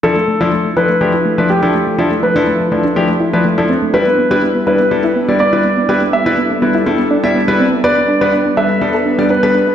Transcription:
0.03 F3 D4 E4 F4 A4
0.16 A3
0.28 A3
0.41 F3 D4 E4 F4 A4
0.52 A3
0.65 A3
0.77 F3 D4 E4 A4 B4
0.89 A3
1.01 F3 A3 D4 E4 G4
1.14 E4
1.25 A3
1.38 F3 A3 D4 E4 B4
1.50 A3 G4
1.63 F3 D4 E4 A4
1.74 A3
1.87 A3
1.99 F3 D4 E4 F4 A4
2.11 A3
2.23 A3 B4
2.36 F3 D4 E4 A4
2.47 A3
2.60 A3
2.72 F3 A3 D4 E4 A4
2.85 D4
2.96 F3 A3 D4 E4 G4
3.09 A3
3.20 E4
3.33 F3 A3 D4 E4 B4
3.45 A3
3.58 F3 A3 D4 E4 A4
3.69 C4
3.82 A3
3.94 G3 D4 E4 G4 B4
4.06 B3
4.18 B3
4.31 G3 D4 E4 G4 B4
4.42 B3
4.55 B3
4.67 G3 D4 E4 B4
4.80 B3
4.91 G3 B3 D4 E4 A4
5.04 E4
5.16 B3
5.28 G3 B3 D4 E4 D5
5.40 B3 D5
5.53 G3 D4 E4 B4
5.64 B3
5.77 B3
5.89 G3 D4 E4 G4 A4 B4
6.02 B3
6.13 B3 E5
6.26 G3 D4 E4 B4
6.38 B3
6.50 B3
6.62 G3 B3 D4 E4 B4
6.75 E4
6.86 G3 B3 D4 E4 A4
6.99 B3
7.11 D4
7.24 G3 B3 D4 E4 E5
7.35 B3
7.48 G3 B3 D4 E4 B4
7.60 C4
7.72 B3
7.84 G3 B3 D4 B4 D5
7.97 D4
8.08 D4
8.21 G3 B3 D4 B4
8.33 D4
8.46 D4
8.57 G3 B3 D4 A4 B4 E5
8.70 D4
8.81 G3 B3 D4 A4
8.94 A4
9.06 D4
9.19 G3 B3 D4 D5
9.30 D4 B4
9.43 G3 B3 D4 A4 B4
9.55 D4
9.67 D4

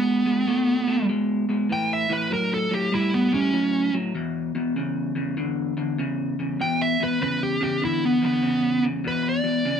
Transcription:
Already playing: B2 G#3 B3
0.26 B2 G#3
0.47 B2 A3
0.87 B2 A3
1.09 B2 G#3
1.49 B2 G#3
1.69 A2 E3 G5
1.93 E5
2.09 A2 E3 B4
2.30 A2 F#3 A#4
2.54 A4
2.71 A2 F#3 G4
2.92 A2 G3 E4
3.14 B3
3.32 A2 G3 C#4
3.53 A2 F#3
3.93 A2 F#3
4.15 E2 B2
4.55 E2 B2
4.76 E2 C#3
5.15 E2 C#3
5.37 E2 D3
5.77 E2 D3
5.98 E2 C#3
6.39 E2 C#3
6.60 E2 B2 G5
6.82 E5
7.00 E2 B2 B4
7.21 E2 C#3 B4
7.43 G4
7.61 E2 C#3 G4
7.82 E2 D3 E4
8.05 B3
8.22 E2 D3 B3
8.43 E2 C#3
8.82 E2 C#3
9.04 E2 B2 B4
9.29 D5
9.44 E2 B2
9.65 E2 C#3

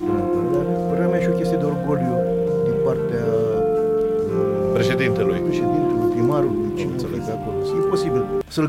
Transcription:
Already playing: A#3 F4
0.06 A#1
0.34 F2
0.61 F3 A#4
0.90 C4
1.15 D4
1.40 F4
1.66 C4 C5
1.93 F3
2.19 G2 A#4
2.46 D3
2.72 G3
2.98 A3
3.23 D4 A4
3.50 F4
3.76 A3
4.03 G3
4.29 F2 G4
4.54 C3
4.80 G3
5.05 A#3
5.30 D#4 F4
5.58 F4
5.84 A#3
6.11 G3
6.36 G2
6.63 D3
6.89 G3
7.15 A#3
7.43 D4 G4
7.69 A4
7.94 A#3
8.22 G3

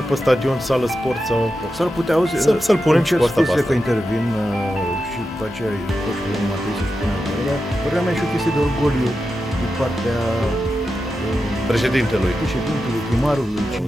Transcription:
Already playing: G2 D5
0.00 D3 G3 B3 D4
0.21 G2 D3 G3 B3 D4 E5
0.44 A2 E3 A3 C4 E4
0.65 A2 E3 A3 C4 E4
0.87 A2 E3 A3 C4 E4 G5
1.11 A2 E3 A3 C4 E4 A5
1.34 A2 E3 A3 C4 E4
1.57 A2 E3 A3 C4 E4
1.80 A2 E3 A3 C4 E4
2.02 A2 E3 A3 C4 E4
2.25 F3 A3 C4 F4 F5
2.48 F3 A3 C4 F4
2.70 F3 A3 C4 F4 F5
2.93 F3 A3 C4 F4 D5
3.16 F3 A3 C4 F4 C5
3.38 F3 A3 C4 F4 D5
3.62 F3 A3 C4 F4
3.84 F3 A3 C4 F4 E5
4.07 C3 G3 C4 E4
4.30 C3 G3 C4 E4
4.52 C3 G3 C4 E4 G5
4.75 C3 G3 C4 E4 A5
4.98 C3 G3 C4 E4
5.21 C3 G3 C4 E4
5.44 C3 G3 C4 E4
5.67 C3 G3 C4 E4
5.89 G2 D3 G3 B3 D4 G4 D5, kick, crash
6.12 G2 D3 G3 B3 D4 G4, crash
6.34 G2 D3 G3 B3 D4 G4 D5, snare, crash
6.57 G2 D3 G3 B3 D4 G4, crash
6.78 G2 D3 G3 B3 D4 G4 B4, kick, crash
7.01 D2 G2 D3 G3 G4 D5, kick, crash
7.05 B3 D4
7.15 snare
7.25 G2 D3 G3 B3 D4 G4, snare, crash
7.47 G2 D3 G3 B3 D4 G4 E5, crash
7.71 A2 E3 A3 C4 E4, kick, crash
7.94 A2 E3 A3 C4 E4, crash
8.17 A2 E3 A3 C4 E4 G5, snare, crash
8.39 A2 E3 A3 C4 E4 A5, crash
8.62 A2 E3 A3 C4 E4, kick, crash
8.84 A2 E3 A3 C4 E4, kick, crash
8.96 snare
9.06 A2 E3 A3 C4 E4, snare, crash
9.29 A2 E3 A3 C4 E4, crash
9.51 F2 C3 F3 A3 C4 F4 C5, kick, crash
9.74 F2 C3 F3 A3 C4 F4 C5, crash
9.97 F2 C3 F3 A3 C4 F4 C5, snare, crash
10.19 F2 C3 F3 A3 C4 F4, crash
10.41 F2 C3 F3 A3 C4 F4 A4, kick, crash
10.56 snare
10.65 C2 F2 C3 F3 A3 C4 F4, kick, crash
10.85 F2 C3 F3 A3 C4 F4 B4, snare, crash
11.07 D2 F2 C3 F3 A3 C4 F4 C5, crash
11.31 C2 C3 E3 G3 C4 E4, kick, crash
11.52 C3 E3 G3 C4 E5, crash
11.56 E4
11.75 C3 E3 G3 C4 E4 D5, snare, crash
11.99 C3 E3 G3 C4 E4 C5, crash
12.22 A1 A2 E3 A3 C4 E4, kick, crash
12.34 snare
12.44 A1 A2 E3 A3 C4 E4, kick, crash
12.56 B4, snare
12.67 A2 E3 A3 C4 E4, snare, crash
12.90 A2 E3 A3 C4 E4, crash
13.12 A1 A2 E3 A3, kick, crash
13.34 muted overdriven electric guitar stroke, muted picked electric bass stroke, muted distorted electric guitar stroke, crash
13.57 B1 B2 F#3 B3, snare, crash

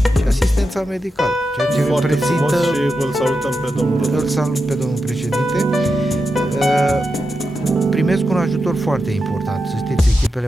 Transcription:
Already playing: A1
0.05 cross-stick, shaker
0.16 kick, high bongo, shaker
0.31 shaker
0.42 A1, cross-stick, open hi-hat, shaker
0.57 high bongo, low bongo, shaker
1.19 B4
1.60 D5
1.68 D3 A3 B3, shaker
1.73 C#3 F#4
1.97 shaker
2.12 shaker
2.22 B4, shaker
2.38 shaker
2.49 shaker
2.63 B4, shaker
2.75 shaker
2.90 shaker
3.01 shaker
3.15 A4, shaker
3.26 B4, shaker
3.42 shaker
3.52 shaker
3.67 shaker
3.75 D3 A3 B3, shaker
3.80 C#4 A4
4.04 shaker
4.19 shaker
4.30 shaker
4.45 shaker
4.56 shaker
4.71 shaker
4.82 shaker
4.97 shaker
5.08 shaker
5.23 shaker
5.32 B4, shaker
5.49 shaker
5.56 D3 G3 A3, shaker
5.61 B3 F#4
5.73 D5, shaker
5.85 low conga, shaker
6.11 low bongo, low conga, shaker
6.26 shaker
6.36 B4, high bongo, shaker
6.52 shaker
6.61 F#5, shaker
6.78 high bongo, shaker
6.89 low conga, shaker
7.04 shaker
7.14 high bongo, low bongo, shaker
7.30 shaker
7.40 high bongo, shaker
7.55 low bongo, shaker
7.63 D3 G3 A3, shaker
7.68 B3 G4
7.76 A4
7.81 shaker
9.21 A5
9.47 G5
9.99 B1, kick, downlifter, shaker

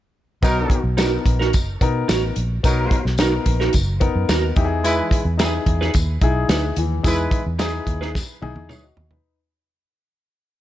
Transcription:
0.42 B1 B2 F#3 B3 D#4 A#4, kick, closed hi-hat, tambourine
0.70 kick, closed hi-hat
0.84 B1
0.97 B3 D4 D#4 F#4 A#4, snare, closed hi-hat, tambourine
1.05 D#4
1.26 A#1, kick, closed hi-hat
1.39 D#4 F#4 A#4, snare
1.53 F#1, kick, closed hi-hat, tambourine
1.81 B2 B3 D#4 A#4, kick, closed hi-hat
2.08 A1 D#4 F#4 A#4, snare, closed hi-hat, tambourine
2.36 A#1, closed hi-hat
2.63 B1 B2 F#3 B3 D#4 A#4, kick, closed hi-hat, tambourine
2.91 kick, closed hi-hat
3.05 B1, snare
3.18 B3 D#4 F#4 A#4, snare, closed hi-hat, tambourine
3.46 A#1, kick, closed hi-hat
3.60 D#4 F#4 A#4, snare
3.73 F#1, kick, closed hi-hat, tambourine
4.00 B3 D#4 A#4, kick, closed hi-hat
4.16 F#2
4.29 D#2 D#4 F#4 A#4, snare, closed hi-hat, tambourine
4.56 E2 E3 D#4 E4 G4, kick, closed hi-hat
4.65 G#4
4.84 G#3 E4 B4, closed hi-hat, tambourine
5.11 kick, closed hi-hat
5.25 E2
5.37 D#4 E4 G4 G#4 B4, snare, closed hi-hat, tambourine
5.45 G#4
5.66 E2, kick, closed hi-hat
5.81 D#4 G#4 B4, snare
5.94 D#2, kick, closed hi-hat, tambourine
6.21 B1 D#4 E4 G#4, kick, closed hi-hat
6.49 D2 D#4 G#4 B4, snare, closed hi-hat, tambourine
6.76 D#2 E3, closed hi-hat
7.03 E2 G#3 D#4 E4 G#4 B4, kick, closed hi-hat, tambourine
7.31 kick, closed hi-hat
7.46 E2
7.59 D#4 E4 G#4 B4, snare, closed hi-hat, tambourine
7.87 D#2, kick, closed hi-hat
8.01 D#4 G#4 B4, snare
8.15 kick, snare, tambourine
8.42 B1 D#4 E4 G#4, high tom
8.56 E2, high tom
8.69 D2 D#4 E4 G#4 B4 C#5, mid tom, tambourine
8.83 F#4 D#5
8.97 D#2, floor tom
9.10 D#4 B4, floor tom

